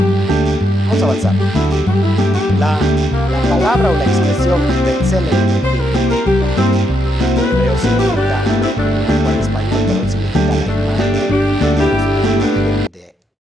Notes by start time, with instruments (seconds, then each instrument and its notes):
Already playing: fingered electric bass G2, saxophone section G4
0.28 fingered electric bass D2, upright piano A3 D4 G4, high conga, short guiro
0.46 short guiro
0.61 fingered electric bass G2, long guiro
0.92 upright piano A3 D4 A4, high conga, short guiro
1.08 short guiro
1.23 fingered electric bass G2, low conga, long guiro
1.39 saxophone section G4
1.54 fingered electric bass D2, upright piano A3 D4 F#4, saxophone section E4, high conga, short guiro
1.71 saxophone section G4, short guiro
1.86 fingered electric bass G2, saxophone section G4, low conga, long guiro
2.03 saxophone section E4
2.17 upright piano A3 D4 G4, saxophone section G4, high conga, short guiro
2.34 saxophone section G4, high conga, short guiro
2.49 fingered electric bass G2, low conga, long guiro
2.80 fingered electric bass D2, upright piano A3 D4 G4, high conga, short guiro
2.97 short guiro
3.11 fingered electric bass C2, saxophone section A#3, long guiro
3.28 saxophone section C4
3.43 upright piano C4 E4 G4, saxophone section D4, high conga, short guiro
3.59 saxophone section G4, short guiro
3.74 fingered electric bass C2, low conga, long guiro
4.05 fingered electric bass G2, upright piano C4 E4 F#4, high conga, short guiro
4.22 saxophone section D4, short guiro
4.38 fingered electric bass C2, saxophone section C4, long guiro
4.54 saxophone section D4
4.68 upright piano C4 E4 G4, saxophone section C4, high conga, short guiro
4.85 short guiro
5.00 fingered electric bass C2, low conga, long guiro
5.31 fingered electric bass G2, upright piano C4 E4 G4, high conga, short guiro
5.48 short guiro
5.62 fingered electric bass C2, saxophone section C5, long guiro
5.80 saxophone section A#4
5.94 upright piano C4 E4 G4, saxophone section G4, high conga, short guiro
6.10 saxophone section A#4, short guiro
6.26 fingered electric bass C2, saxophone section G4, low conga, long guiro
6.43 saxophone section D4
6.57 fingered electric bass G2, upright piano C4 E4 G4, saxophone section C4, high conga, short guiro
6.73 short guiro
6.88 fingered electric bass C2, long guiro
7.20 upright piano C4 E4 F#4, high conga, short guiro
7.36 saxophone section B4, high conga, short guiro
7.52 fingered electric bass C2, low conga, long guiro
7.68 saxophone section A4
7.83 fingered electric bass A1, upright piano C4 E4 F#4, saxophone section B4, high conga, short guiro
7.99 saxophone section G4, short guiro
8.14 fingered electric bass G1, saxophone section D4 G4, clean electric guitar D4, high conga, long guiro
8.45 upright piano A3 D4 G4, clean electric guitar A3, saxophone section A3 E4, high conga, short guiro
8.61 clean electric guitar B3, saxophone section C4 E4, short guiro
8.76 fingered electric bass G1, clean electric guitar A3, saxophone section A3 D4, high conga, long guiro
9.08 fingered electric bass D2, upright piano A3 D4 G4, clean electric guitar A3, saxophone section A3 D4, high conga, short guiro
9.24 clean electric guitar A3, saxophone section C4 E4, short guiro
9.39 fingered electric bass G1, high conga, long guiro
9.71 upright piano A3 D4 A4, high conga, short guiro
9.87 low conga, short guiro
10.03 fingered electric bass G1, high conga, long guiro
10.34 fingered electric bass D2, upright piano A3 D4 G4, high conga, low conga, short guiro
10.51 short guiro
10.66 fingered electric bass G1, saxophone section A3 D4, clean electric guitar A3, high conga, long guiro
10.98 upright piano A3 D4 G4, saxophone section D4 G4, clean electric guitar D4, high conga, short guiro
11.14 short guiro
11.29 fingered electric bass G1, clean electric guitar D4, saxophone section D4 G4, high conga, long guiro
11.61 fingered electric bass D2, upright piano A3 D4 F#4, clean electric guitar D4, saxophone section D4 A4, high conga, short guiro
11.77 clean electric guitar D4, saxophone section E4 G4, short guiro
11.92 fingered electric bass G1, high conga, long guiro
12.23 upright piano A3 D4 G4, clean electric guitar A3, saxophone section A3 E4, high conga, short guiro
12.40 clean electric guitar A3, saxophone section B3 D4, short guiro
12.55 fingered electric bass G1, high conga, long guiro